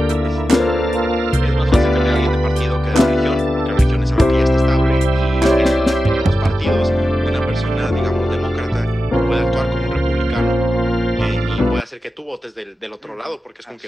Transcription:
Already playing: fingered electric bass D2, grand piano D3 A#3 D4 F4 A4 D5, tonewheel organ A#3 G4
0.09 tonewheel organ E4, closed hi-hat
0.49 grand piano A#3 D4 F4 A4 B4, tonewheel organ A#3 F4 A4, snare, clap, closed hi-hat
0.59 grand piano C5
0.93 closed hi-hat
1.33 fingered electric bass C2, tonewheel organ C5, closed hi-hat
1.72 fingered electric bass D2, grand piano D3 B3 D4 F4 G4 D5, tonewheel organ A3 B3 F4 B4 D5, kick, closed hi-hat
2.15 tonewheel organ B4, closed hi-hat
2.56 tonewheel organ G4, closed hi-hat
2.94 tonewheel organ A3 B3 F4 B4, grand piano B3 D4 F4 G4, clap, closed hi-hat
2.98 grand piano E5, snare
3.36 tonewheel organ A4, closed hi-hat
3.78 fingered electric bass B1, tonewheel organ G4, kick, closed hi-hat
4.17 fingered electric bass C2, grand piano C3 E4 G4, tonewheel organ G3 C4 E4, kick, closed hi-hat
4.22 grand piano C5
4.62 closed hi-hat
5.01 closed hi-hat
5.42 grand piano E4 G4 C#5, tonewheel organ E4 G4 C5, snare, clap
5.52 grand piano D5
5.65 snare
5.84 tonewheel organ G3 C4 E4, snare
6.05 mid tom
6.17 tonewheel organ A#4
6.24 fingered electric bass G1, tonewheel organ A4, floor tom
6.45 floor tom
6.64 fingered electric bass F1, tonewheel organ D3 G3 D4, grand piano G#3 C4 D4 F4
6.68 tonewheel organ A3 C4 G4, grand piano A3 C5
7.48 fingered electric bass A1
7.88 fingered electric bass F1, grand piano A3 C4 D4 F4 F#4, tonewheel organ A3 D4
7.92 tonewheel organ F4
7.98 grand piano G4
8.68 tonewheel organ E4
8.72 fingered electric bass A1, tonewheel organ D4
9.11 fingered electric bass A#1, grand piano A#2 A#3 C4 C#4 F4 B4, tonewheel organ C#3 F3 A#3 F4 C5
9.21 grand piano C5
9.95 fingered electric bass C#2
10.36 fingered electric bass A#1, grand piano A#3 C4 C#4 F4 C5, tonewheel organ F4 C5
11.16 fingered electric bass A1, tonewheel organ D4 F4 A4
11.57 fingered electric bass B1, grand piano B2 G3 B3 D4, tonewheel organ F3 A3 B3
11.61 grand piano F4 B4

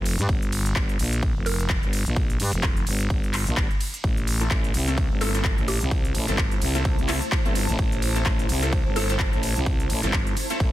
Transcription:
Already playing: fm bass F1
0.06 open hi-hat, ride
0.19 fm bass G2, closed hi-hat
0.29 fm bass G1, kick, ride
0.42 closed hi-hat
0.52 open hi-hat, ride
0.66 closed hi-hat
0.76 kick, clap, ride
0.89 closed hi-hat
0.99 fm bass A#1, open hi-hat, ride
1.13 closed hi-hat
1.23 kick, ride
1.36 fm bass F1
1.46 synth pluck A#4, open hi-hat, ride
1.59 closed hi-hat
1.70 kick, clap, ride
1.83 fm bass G1, closed hi-hat
1.93 open hi-hat, ride
2.06 fm bass A#1, closed hi-hat
2.16 kick, ride
2.30 closed hi-hat
2.40 fm bass G2, open hi-hat, ride
2.53 fm bass F1, closed hi-hat
2.63 kick, clap, ride
2.77 closed hi-hat
2.87 fm bass G1, open hi-hat, ride
3.00 closed hi-hat
3.10 kick, ride
3.24 closed hi-hat
3.34 clap, open hi-hat, ride
3.47 fm bass A#1, closed hi-hat
3.57 fm bass G1, kick, clap, ride
3.70 closed hi-hat
3.81 open hi-hat, ride
3.94 closed hi-hat
4.04 fm bass A1, ambient pad E4, kick, ride
4.14 ambient pad C5 A5, closed hi-hat
4.27 open hi-hat, ride
4.41 synth stab A3 C4 E4 A4, closed hi-hat
4.51 fm bass A1, kick, clap, ride
4.64 closed hi-hat
4.74 fm bass C2, open hi-hat, ride
4.88 synth stab A3 C4 E4 A4, closed hi-hat
4.98 kick, ride
5.11 fm bass G1
5.21 synth stab A3 C4 E4 A4, synth pluck A4, open hi-hat, ride
5.34 synth stab A3 C4 E4 A4, closed hi-hat
5.44 kick, clap, ride
5.58 fm bass A1, closed hi-hat
5.68 synth pluck G4, open hi-hat, ride
5.81 fm bass C2, closed hi-hat
5.91 kick, ride
6.05 closed hi-hat
6.15 fm bass A1, open hi-hat, ride
6.28 fm bass G1, synth stab A3 C4 E4 A4, closed hi-hat
6.38 kick, clap, ride
6.51 closed hi-hat
6.62 fm bass C2, open hi-hat, ride
6.75 synth stab A3 C4 E4 A4, closed hi-hat
6.85 kick, ride
6.98 fm bass C2, closed hi-hat
7.09 synth stab A3 C4 E4 A4, clap, open hi-hat, ride
7.22 closed hi-hat
7.32 kick, clap, ride
7.45 fm bass G1, synth stab A3 C4 E4 A4, closed hi-hat
7.55 open hi-hat, ride
7.69 fm bass A1, closed hi-hat
7.79 fm bass A1, kick, ride
7.92 closed hi-hat
8.02 open hi-hat, ride
8.16 synth stab A3 C4 E4 A4, closed hi-hat
8.26 kick, clap, ride
8.39 closed hi-hat
8.49 fm bass C2, open hi-hat, ride
8.62 synth stab A3 C4 E4 A4, closed hi-hat
8.73 kick, ride
8.86 fm bass G1
8.96 synth stab A3 C4 E4 A4, synth pluck A4, open hi-hat, ride
9.09 synth stab A3 C4 E4 A4, closed hi-hat
9.19 kick, clap, ride
9.33 fm bass A1, closed hi-hat
9.43 open hi-hat, ride
9.56 fm bass C2, closed hi-hat
9.66 kick, ride
9.80 closed hi-hat
9.90 fm bass A1, open hi-hat, ride
10.03 fm bass G1, synth stab A3 C4 E4 A4, closed hi-hat
10.13 kick, clap, ride
10.27 closed hi-hat
10.37 open hi-hat, ride
10.50 synth stab A3 C4 E4 A4, closed hi-hat
10.60 fm bass A1, kick, ride

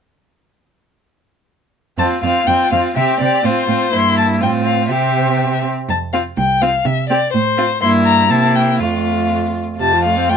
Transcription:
1.98 cello F2, viola C4, violin F4 A5
2.23 cello F2, viola C4, violin F4 F5
2.47 cello F2, viola C4, violin F4 G5
2.72 cello F2, viola C4, violin F4 F5
2.96 cello C3, viola C4, violin G4 E5
3.20 cello C3, viola C4, violin G4 D5
3.44 cello A2, viola C4, violin F4 C5
3.68 cello A2, viola C4, violin F4
3.92 cello G2, viola A#3, violin E4 C6
4.17 violin A5
4.41 cello A2, viola C4, violin F4 G5
4.65 violin F5
4.89 cello C3, viola C4, violin G4 E5
5.88 cello F2, violin A5
6.13 viola C4, violin F4 F5
6.37 cello C2, violin G5
6.62 viola C4, violin F4 F5
6.85 cello C3, violin E5
7.10 viola C4, violin G4 D5
7.33 cello A2, violin C5
7.58 viola C4, violin F4
7.82 cello G2, viola A#3, violin E4 C6
8.05 violin A#5
8.30 cello C3, viola A#3, violin E4 A5
8.55 violin G5
8.80 cello F2, viola A3, violin F4 F5
9.80 cello F2, viola C3, violin F4 A5
9.93 viola F3
10.05 viola A3, violin F5
10.16 viola C4
10.29 viola A3, violin G5

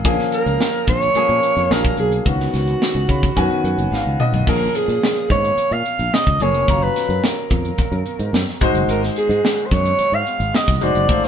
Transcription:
0.04 fretless electric bass A#1, grand piano F3 A#3 C#4 G#4, kick, closed hi-hat
0.19 snare
0.32 alto saxophone A#4, closed hi-hat
0.46 fretless electric bass C#2, closed hi-hat
0.60 snare
0.87 fretless electric bass A#1, alto saxophone C#5, kick, closed hi-hat
1.02 closed hi-hat
1.15 grand piano F3 A#3 C#4 G#4, muted fretless electric bass stroke, closed hi-hat
1.29 fretless electric bass A#2, closed hi-hat
1.43 closed hi-hat
1.57 fretless electric bass F2, closed hi-hat
1.70 fretless electric bass A#1, grand piano F#3 A#3 D4 G#4, alto saxophone A#4, snare
1.85 kick
1.97 fretless electric bass B1, alto saxophone G#4, closed hi-hat
2.12 closed hi-hat
2.20 alto saxophone G#4
2.25 fretless electric bass C#2, grand piano D#3 B3 C#4 F#4, alto saxophone F#4, kick, closed hi-hat
2.40 snare
2.54 fretless electric bass C#2, snare, closed hi-hat
2.68 closed hi-hat
2.82 snare
2.95 fretless electric bass C#2, closed hi-hat
3.09 fretless electric bass C#3, grand piano B5, kick, closed hi-hat
3.23 kick, closed hi-hat
3.36 fretless electric bass F#2, grand piano D#3 B3 C#4 F#4 G#5, kick, closed hi-hat
3.51 closed hi-hat
3.64 fretless electric bass F#2, grand piano F#5, closed hi-hat
3.78 fretless electric bass F#1, closed hi-hat
3.92 fretless electric bass G#1, grand piano F5, snare
4.06 fretless electric bass C#2
4.20 grand piano D#5, mid tom
4.33 fretless electric bass B1, floor tom
4.47 fretless electric bass A#1, grand piano F3 A#3 C#4 G#4, alto saxophone A#4, kick, crash
4.75 alto saxophone G#4, closed hi-hat, high conga
4.88 fretless electric bass A#2, closed hi-hat
5.03 snare, muted conga
5.17 closed hi-hat, muted conga
5.30 fretless electric bass G#2, alto saxophone C#5, kick, closed hi-hat, high conga, low conga
5.45 closed hi-hat
5.57 muted fretless electric bass stroke, closed hi-hat, muted conga
5.71 fretless electric bass A#2, alto saxophone F5, closed hi-hat, muted conga
5.85 closed hi-hat, high conga
5.99 fretless electric bass A#1, closed hi-hat
6.13 alto saxophone D#5, snare, muted conga, high conga
6.27 fretless electric bass C#2, kick, muted conga, low conga
6.40 fretless electric bass F#1, grand piano F3 A#3 C#4 G#4, alto saxophone C#5, closed hi-hat, low conga
6.54 fretless electric bass F1, closed hi-hat
6.68 fretless electric bass F#1, grand piano F#3 C#4 F4 A#5, kick, closed hi-hat, muted conga
6.82 alto saxophone B4, closed hi-hat
6.96 snare, closed hi-hat, high conga
7.09 fretless electric bass F#2, closed hi-hat
7.24 alto saxophone A#4, snare
7.50 fretless electric bass F2, kick, closed hi-hat, high conga, low conga
7.65 closed hi-hat
7.78 muted fretless electric bass stroke, kick, closed hi-hat, muted conga
7.92 fretless electric bass F#2, closed hi-hat, muted conga
8.06 closed hi-hat, high conga
8.19 fretless electric bass G#2, closed hi-hat
8.33 fretless electric bass F#2, snare, muted conga, high conga
8.48 snare, muted conga, low conga
8.61 fretless electric bass G#1, grand piano G#3 D#4 F#4 C5, kick, closed hi-hat, low conga
8.74 fretless electric bass F#1, closed hi-hat
8.88 fretless electric bass G#1, alto saxophone A#4, closed hi-hat, muted conga
9.03 snare, closed hi-hat
9.16 alto saxophone G#4, closed hi-hat, high conga
9.29 fretless electric bass G#2, closed hi-hat
9.45 snare
9.66 alto saxophone C5
9.71 fretless electric bass F#2, alto saxophone C#5, kick, closed hi-hat, high conga, low conga
9.86 closed hi-hat
9.99 muted fretless electric bass stroke, closed hi-hat, muted conga
10.12 fretless electric bass G#2, alto saxophone F5, closed hi-hat, muted conga
10.27 closed hi-hat, high conga
10.40 fretless electric bass G#1, closed hi-hat
10.54 alto saxophone D#5, snare, muted conga, high conga
10.68 fretless electric bass C2, kick, snare, muted conga, low conga
10.76 alto saxophone D#5
10.81 fretless electric bass F1, grand piano G#3 D#4 F#4 C5, alto saxophone D5, closed hi-hat, low conga
10.95 fretless electric bass F#1, closed hi-hat
11.09 fretless electric bass A1, grand piano A3 D#4 F4 C5, kick, closed hi-hat
11.23 snare, closed hi-hat

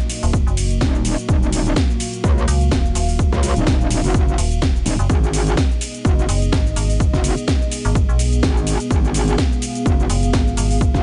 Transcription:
Already playing: analog synth pad A#3 F#4 D#5
0.10 open hi-hat, ride, shaker
0.23 fm bass D#1, open hi-hat, shaker
0.33 kick, shaker
0.47 fm bass F#1, shaker
0.57 open hi-hat, ride, shaker
0.71 closed hi-hat, shaker
0.81 wobble bass D#1, kick, snare, closed hi-hat, shaker
0.95 shaker
1.05 open hi-hat, ride, shaker
1.18 closed hi-hat, shaker
1.29 wobble bass D#1, analog synth pad F5, kick, closed hi-hat, shaker
1.43 shaker
1.52 open hi-hat, ride, shaker
1.66 closed hi-hat, shaker
1.76 kick, snare, closed hi-hat, shaker
1.90 shaker
2.00 open hi-hat, ride, shaker
2.13 closed hi-hat, shaker
2.24 wobble bass C#2, kick, closed hi-hat, shaker
2.38 shaker
2.48 fm bass C#2, open hi-hat, ride, shaker
2.61 closed hi-hat, shaker
2.71 fm bass D#1, kick, snare, closed hi-hat, shaker
2.86 shaker
2.95 fm bass D#1, open hi-hat, ride, shaker
3.09 open hi-hat, shaker
3.19 kick, closed hi-hat, shaker
3.33 wobble bass C#2, kick, snare, shaker
3.43 open hi-hat, ride, shaker
3.56 wobble bass D#1, closed hi-hat, shaker
3.67 kick, snare, closed hi-hat, shaker
3.81 shaker
3.90 open hi-hat, ride, shaker
4.04 wobble bass F#1, open hi-hat, shaker
4.14 kick, closed hi-hat, shaker
4.28 shaker
4.38 fm bass D#1, open hi-hat, ride, shaker
4.52 closed hi-hat, shaker
4.62 kick, snare, closed hi-hat, shaker
4.76 shaker
4.86 wobble bass D#1, open hi-hat, ride, shaker
4.99 fm bass F#1, closed hi-hat, shaker
5.09 wobble bass G#1, analog synth pad B3 G#4 D#5, kick, closed hi-hat, shaker
5.24 shaker
5.33 open hi-hat, ride, shaker
5.47 closed hi-hat, shaker
5.57 kick, snare, closed hi-hat, shaker
5.71 shaker
5.81 open hi-hat, ride, shaker
5.95 closed hi-hat, shaker
6.05 wobble bass F#1, kick, closed hi-hat, shaker
6.19 shaker
6.29 fm bass F#1, open hi-hat, ride, shaker
6.42 closed hi-hat, shaker
6.52 kick, snare, closed hi-hat, shaker
6.67 shaker
6.76 fm bass G#1, open hi-hat, ride, shaker
6.90 open hi-hat, shaker
7.00 kick, closed hi-hat, shaker
7.13 wobble bass F#1, kick, snare, shaker
7.24 open hi-hat, ride, shaker
7.37 closed hi-hat, shaker
7.48 kick, snare, closed hi-hat, shaker
7.62 shaker
7.71 open hi-hat, ride, shaker
7.85 fm bass G#1, open hi-hat, shaker
7.95 kick, closed hi-hat, shaker
8.09 fm bass B1, shaker
8.19 open hi-hat, ride, shaker
8.33 closed hi-hat, shaker
8.43 wobble bass G#1, kick, snare, closed hi-hat, shaker
8.57 shaker
8.67 open hi-hat, ride, shaker
8.80 closed hi-hat, shaker
8.90 wobble bass G#1, analog synth pad F5, kick, closed hi-hat, shaker
9.05 shaker
9.14 open hi-hat, ride, shaker
9.28 closed hi-hat, shaker
9.38 kick, snare, closed hi-hat, shaker
9.52 shaker
9.62 open hi-hat, ride, shaker
9.75 closed hi-hat, shaker
9.86 wobble bass F#1, kick, closed hi-hat, shaker
10.00 shaker
10.10 fm bass F#1, open hi-hat, ride, shaker
10.23 closed hi-hat, shaker
10.33 fm bass G#1, kick, snare, closed hi-hat, shaker
10.47 shaker
10.57 fm bass G#1, open hi-hat, ride, shaker
10.71 open hi-hat, shaker
10.81 kick, closed hi-hat, shaker
10.94 wobble bass F#1, kick, snare, shaker

